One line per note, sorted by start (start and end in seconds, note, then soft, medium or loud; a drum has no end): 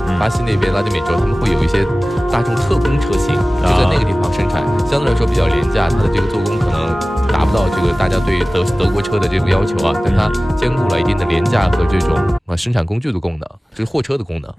0.00 10.03 D#3 medium
0.00 1.14 G#3 medium
0.00 1.06 F4 loud
0.00 1.14 F4 medium
0.00 0.90 A#4 medium
0.00 0.34 C5 loud
0.07 0.63 F4 medium
0.07 2.36 G#4 medium
0.07 shaker soft
0.22 shaker soft
0.34 2.02 C5 medium
0.34 kick loud
0.34 closed hi-hat medium
0.34 shaker medium
0.50 mid tom medium
0.50 shaker soft
0.62 0.72 F1 loud
0.62 1.20 F4 loud
0.62 cross-stick loud
0.62 shaker soft
0.78 shaker soft
0.90 3.13 A#4 medium
0.90 closed hi-hat medium
0.90 shaker medium
1.06 1.89 F4 loud
1.06 shaker soft
1.18 1.66 D#1 loud
1.18 3.38 D4 medium
1.18 3.38 G4 medium
1.18 1.48 G4 loud
1.18 kick loud
1.18 mid tom medium
1.18 shaker soft
1.34 shaker soft
1.46 2.02 A#4 loud
1.46 closed hi-hat medium
1.46 shaker medium
1.61 kick loud
1.61 shaker soft
1.73 1.83 D#1 loud
1.73 cross-stick medium
1.73 shaker soft
1.89 2.17 F4 medium
1.89 mid tom medium
1.89 shaker soft
2.02 2.57 C5 loud
2.02 closed hi-hat medium
2.02 shaker medium
2.17 3.28 F4 loud
2.17 kick loud
2.17 shaker soft
2.29 2.58 G4 medium
2.29 4.58 G4 medium
2.29 shaker soft
2.45 shaker soft
2.57 3.41 F4 loud
2.57 4.24 C5 medium
2.57 closed hi-hat medium
2.57 mid tom medium
2.57 shaker medium
2.72 3.05 A#1 medium
2.72 shaker soft
2.85 cross-stick loud
2.85 shaker soft
3.00 shaker soft
3.13 3.22 G1 medium
3.13 5.34 A#4 medium
3.13 closed hi-hat medium
3.13 shaker medium
3.28 4.11 F4 loud
3.28 mid tom medium
3.28 shaker soft
3.39 3.89 A#1 loud
3.39 5.60 A#3 medium
3.39 3.93 D#4 loud
3.39 10.03 F4 medium
3.39 kick loud
3.39 shaker soft
3.56 shaker soft
3.68 closed hi-hat medium
3.68 shaker medium
3.84 kick loud
3.84 shaker soft
3.94 4.05 A#1 loud
3.94 5.06 D#4 loud
3.94 cross-stick medium
3.94 mid tom medium
3.94 shaker soft
4.11 4.39 F4 medium
4.11 shaker soft
4.24 4.79 C5 medium
4.24 kick medium
4.24 closed hi-hat medium
4.24 shaker medium
4.39 5.50 F4 loud
4.39 kick loud
4.39 shaker soft
4.51 6.72 G#4 medium
4.51 shaker soft
4.67 mid tom medium
4.67 shaker soft
4.79 6.45 C5 medium
4.79 kick loud
4.79 closed hi-hat medium
4.79 shaker medium
4.94 shaker soft
5.05 5.55 A#1 loud
5.05 5.63 F4 loud
5.05 cross-stick loud
5.05 shaker soft
5.22 shaker soft
5.35 7.56 A#4 medium
5.35 closed hi-hat medium
5.35 mid tom medium
5.35 shaker medium
5.50 6.33 F4 loud
5.50 shaker soft
5.61 6.11 F1 loud
5.61 10.03 G#3 medium
5.61 5.90 G4 loud
5.61 kick loud
5.61 shaker soft
5.78 high bongo soft
5.78 shaker soft
5.89 6.46 A#4 loud
5.89 closed hi-hat medium
5.89 mid tom medium
5.89 high conga medium
5.89 shaker medium
6.06 kick loud
6.06 high bongo soft
6.06 shaker soft
6.18 6.28 F1 loud
6.18 cross-stick loud
6.18 shaker soft
6.33 6.60 F4 medium
6.33 shaker soft
6.45 7.00 C5 medium
6.45 closed hi-hat medium
6.45 shaker medium
6.60 7.72 F4 loud
6.60 kick loud
6.60 mid tom medium
6.60 low conga medium
6.60 shaker soft
6.66 6.75 A#4 medium
6.73 8.96 G#4 medium
6.73 7.30 G#4 loud
6.73 shaker soft
6.89 high bongo medium
6.89 shaker soft
7.00 8.68 C5 medium
7.00 closed hi-hat medium
7.00 high bongo soft
7.00 high conga medium
7.00 shaker medium
7.16 7.50 C2 loud
7.16 high bongo soft
7.16 shaker soft
7.29 7.58 D#4 loud
7.29 cross-stick loud
7.29 mid tom medium
7.29 shaker soft
7.45 low conga loud
7.45 shaker soft
7.56 7.67 G#1 medium
7.56 8.68 F4 medium
7.56 9.79 A#4 medium
7.56 closed hi-hat medium
7.56 high conga medium
7.56 shaker medium
7.72 8.55 F4 loud
7.72 low conga medium
7.72 shaker soft
7.84 8.33 F1 loud
7.84 kick loud
7.84 shaker soft
8.00 mid tom medium
8.00 high bongo medium
8.00 shaker soft
8.12 closed hi-hat medium
8.12 high conga medium
8.12 shaker medium
8.28 kick loud
8.28 high bongo soft
8.28 shaker soft
8.40 8.50 F1 loud
8.40 cross-stick medium
8.40 shaker soft
8.56 8.83 F4 medium
8.56 shaker soft
8.68 9.23 C5 loud
8.68 kick medium
8.68 closed hi-hat medium
8.68 mid tom medium
8.68 shaker medium
8.83 9.94 F4 loud
8.83 kick loud
8.83 low conga medium
8.83 shaker soft
8.96 11.24 G#4 medium
8.96 shaker soft
9.11 shaker soft
9.23 10.90 C5 medium
9.23 kick loud
9.23 closed hi-hat medium
9.23 shaker medium
9.39 mid tom medium
9.39 high conga medium
9.39 shaker soft
9.51 9.61 F1 loud
9.51 cross-stick loud
9.51 shaker soft
9.67 shaker soft
9.78 12.01 A#4 medium
9.78 closed hi-hat medium
9.78 high bongo medium
9.78 low conga medium
9.78 shaker medium
9.94 10.77 F4 loud
9.94 high bongo medium
9.94 shaker soft
10.07 10.55 D#1 loud
10.07 12.27 D#3 medium
10.07 12.27 G3 medium
10.07 12.27 D#4 medium
10.07 kick loud
10.07 mid tom medium
10.07 shaker soft
10.22 high bongo medium
10.22 shaker soft
10.34 11.14 D#4 medium
10.34 closed hi-hat loud
10.34 high conga medium
10.34 shaker medium
10.49 kick loud
10.49 high bongo medium
10.49 shaker soft
10.62 10.72 D#1 loud
10.62 cross-stick medium
10.62 shaker soft
10.77 11.05 F4 medium
10.77 mid tom medium
10.77 shaker soft
10.90 11.45 C5 loud
10.90 closed hi-hat medium
10.90 shaker medium
11.05 12.16 F4 loud
11.05 kick loud
11.05 low conga medium
11.05 shaker soft
11.18 11.75 F4 loud
11.18 12.39 G4 medium
11.18 shaker soft
11.33 high bongo medium
11.33 shaker soft
11.46 12.39 C5 medium
11.46 closed hi-hat loud
11.46 mid tom medium
11.46 high bongo soft
11.46 high conga medium
11.46 shaker medium
11.61 11.94 A#1 medium
11.61 high bongo soft
11.61 shaker soft
11.73 12.30 G4 loud
11.73 cross-stick loud
11.73 shaker soft
11.89 low conga medium
11.89 shaker soft
12.01 12.11 G1 medium
12.01 12.39 A#4 medium
12.01 closed hi-hat medium
12.01 high conga medium
12.01 shaker medium
12.16 12.39 F4 loud
12.16 mid tom medium
12.16 low conga medium
12.16 shaker soft
12.29 12.39 A#1 loud
12.29 12.39 D#3 medium
12.29 12.39 A#3 medium
12.29 12.39 F4 loud
12.29 12.39 F4 medium
12.29 kick loud
12.29 shaker soft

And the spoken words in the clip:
巴西那边拉丁美洲，他们会有一些大众特工车型，就在那个地方生产，相对来说比较廉价，它的这个做工可能达不到这个大家对德德国车的这种要求啊，但它兼顾了一定的廉价和这种啊生产工具的功能，就是货车的功能。